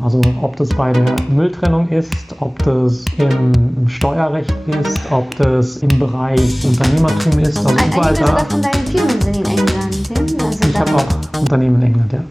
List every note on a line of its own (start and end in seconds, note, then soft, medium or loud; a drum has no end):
0.00 0.11 G#3 medium
0.00 0.11 D#4 medium
0.00 0.11 B4 medium
0.23 finger snap loud
0.23 kick loud
0.71 0.86 G#3 medium
0.71 0.86 D#4 medium
0.71 0.86 B4 medium
0.71 kick loud
0.94 1.02 G#3 medium
0.94 1.02 D#4 medium
0.94 1.02 B4 medium
1.07 1.64 G#3 medium
1.07 1.64 D#4 medium
1.07 1.64 B4 medium
1.18 finger snap loud
1.18 kick loud
1.65 kick loud
2.12 finger snap loud
2.12 kick loud
2.59 2.96 G3 medium
2.59 2.96 D#4 medium
2.59 2.96 A#4 medium
2.59 kick loud
3.07 finger snap loud
3.07 kick loud
3.19 3.26 G3 medium
3.19 3.26 D#4 medium
3.19 3.27 A#4 medium
3.30 3.89 G3 medium
3.30 3.89 D#4 medium
3.30 3.89 A#4 medium
3.54 kick loud
4.01 finger snap loud
4.01 kick loud
4.49 4.64 G3 medium
4.49 4.64 D#4 medium
4.49 4.64 C#5 medium
4.49 kick loud
4.72 4.80 G3 medium
4.72 4.80 D#4 medium
4.72 4.80 G4 medium
4.85 5.42 G3 medium
4.85 5.42 D#4 medium
4.85 5.42 A#4 medium
4.96 finger snap loud
4.96 kick loud
5.32 finger snap medium
5.43 kick loud
5.90 finger snap loud
5.90 kick loud
6.37 6.63 G#1 loud
6.37 6.81 G#3 medium
6.37 6.81 D#4 medium
6.37 6.81 B4 medium
6.37 kick loud
6.37 closed hi-hat medium
6.37 crash loud
6.37 shaker medium
6.50 closed hi-hat medium
6.50 shaker medium
6.61 6.77 G#2 loud
6.61 open hi-hat medium
6.61 shaker medium
6.74 closed hi-hat medium
6.74 shaker medium
6.85 6.93 G#1 loud
6.85 kick loud
6.85 snare medium
6.85 clap loud
6.85 closed hi-hat medium
6.85 shaker medium
6.97 7.05 G#1 loud
6.97 closed hi-hat medium
6.97 shaker medium
7.08 7.24 G#2 loud
7.08 7.45 G#3 medium
7.08 7.45 D#4 medium
7.08 7.45 B4 loud
7.08 open hi-hat medium
7.08 shaker medium
7.21 clap medium
7.21 closed hi-hat medium
7.21 shaker medium
7.32 7.48 G#1 loud
7.32 kick loud
7.32 closed hi-hat medium
7.32 shaker medium
7.45 closed hi-hat soft
7.45 shaker soft
7.56 7.71 G#2 loud
7.56 open hi-hat medium
7.56 shaker medium
7.68 8.04 G#3 medium
7.68 8.04 D#4 medium
7.68 8.04 B4 loud
7.68 closed hi-hat medium
7.68 shaker medium
7.79 7.95 G#2 loud
7.79 kick loud
7.79 snare medium
7.79 clap loud
7.79 closed hi-hat medium
7.79 shaker medium
7.92 closed hi-hat medium
7.92 shaker medium
8.03 8.18 G1 medium
8.03 open hi-hat medium
8.03 shaker medium
8.15 closed hi-hat medium
8.15 shaker medium
8.26 8.42 G#1 loud
8.26 8.70 G#3 medium
8.26 8.70 D#4 medium
8.26 8.70 B4 medium
8.26 kick loud
8.26 closed hi-hat medium
8.26 shaker medium
8.39 closed hi-hat medium
8.39 shaker medium
8.50 8.66 G#2 loud
8.50 open hi-hat medium
8.50 shaker medium
8.63 closed hi-hat medium
8.63 shaker medium
8.74 8.82 G#1 loud
8.74 kick loud
8.74 snare medium
8.74 clap loud
8.74 closed hi-hat medium
8.74 shaker medium
8.86 8.99 G#1 medium
8.86 closed hi-hat medium
8.86 shaker medium
8.97 9.13 G#2 loud
8.97 9.34 G#3 medium
8.97 9.34 D#4 medium
8.97 9.34 G#4 loud
8.97 open hi-hat medium
8.97 shaker medium
9.10 clap medium
9.10 closed hi-hat medium
9.10 shaker medium
9.21 9.37 G#1 loud
9.21 kick loud
9.21 closed hi-hat medium
9.21 shaker medium
9.34 closed hi-hat soft
9.34 shaker soft
9.45 9.60 G#2 loud
9.45 open hi-hat medium
9.45 shaker medium
9.57 9.93 G#3 medium
9.57 9.93 D#4 medium
9.57 9.93 B4 loud
9.57 closed hi-hat medium
9.57 shaker medium
9.68 9.94 G#2 loud
9.68 kick loud
9.68 snare medium
9.68 clap loud
9.68 closed hi-hat medium
9.68 shaker medium
9.81 closed hi-hat medium
9.81 shaker medium
9.92 10.07 C#2 medium
9.92 open hi-hat medium
9.92 shaker medium
10.05 closed hi-hat medium
10.05 shaker medium
10.15 10.31 D#2 loud
10.15 10.59 G3 medium
10.15 10.59 D#4 medium
10.15 10.59 A#4 medium
10.15 kick loud
10.15 closed hi-hat medium
10.15 shaker medium
10.28 closed hi-hat medium
10.28 shaker medium
10.39 10.55 D#3 loud
10.39 open hi-hat medium
10.39 shaker medium
10.52 closed hi-hat medium
10.52 shaker medium
10.63 10.71 D#2 loud
10.63 kick loud
10.63 snare medium
10.63 clap loud
10.63 closed hi-hat medium
10.63 shaker medium
10.75 10.83 D#2 loud
10.75 closed hi-hat medium
10.75 shaker medium
10.87 11.02 D#3 loud
10.87 11.23 G3 medium
10.87 11.23 D#4 medium
10.87 11.23 A#4 loud
10.87 open hi-hat medium
10.87 shaker medium
10.99 clap medium
10.99 closed hi-hat medium
10.99 shaker medium
11.10 11.26 D#2 loud
11.10 kick loud
11.10 closed hi-hat medium
11.10 shaker medium
11.23 closed hi-hat soft
11.23 shaker soft
11.34 11.47 D#3 loud
11.34 open hi-hat medium
11.34 shaker medium